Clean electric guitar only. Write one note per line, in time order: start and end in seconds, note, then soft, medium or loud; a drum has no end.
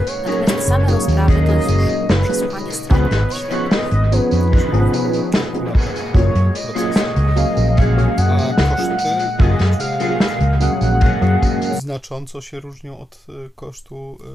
0.26 0.77 C#4 medium
0.26 0.78 D#4 medium
0.26 0.78 G#4 medium
0.26 0.78 A#4 medium
1.27 1.99 C#4 medium
1.27 1.99 D#4 medium
1.27 2.00 G#4 medium
1.27 2.00 A#4 loud
2.70 muted clean electric guitar stroke medium
2.90 3.21 C#4 loud
2.90 3.21 D#4 loud
2.90 3.21 F4 loud
2.90 3.21 B4 loud
3.50 4.02 C#4 medium
3.50 4.02 D#4 medium
3.50 4.02 F4 medium
3.50 4.03 B4 medium
4.52 5.23 C#4 medium
4.52 5.24 D#4 medium
4.52 5.24 F4 medium
4.52 5.24 B4 medium
5.73 6.55 A#3 medium
5.73 6.55 F4 medium
5.73 6.56 F#4 medium
5.73 6.56 G#4 loud
6.75 7.26 A#3 medium
6.75 7.26 F4 medium
6.75 7.27 F#4 medium
6.75 7.27 G#4 loud
7.76 8.48 A#3 medium
7.76 8.48 F4 medium
7.76 8.48 F#4 medium
7.76 8.49 G#4 loud
9.18 muted clean electric guitar stroke medium
9.39 9.69 A#3 loud
9.39 9.70 F4 loud
9.39 9.70 F#4 loud
9.39 9.70 G#4 loud
9.99 10.50 A#3 medium
9.99 10.51 F4 medium
9.99 10.51 F#4 medium
9.99 10.51 G#4 loud
11.00 11.72 A#3 medium
11.00 11.72 F4 medium
11.00 11.73 F#4 medium
11.00 11.73 G#4 loud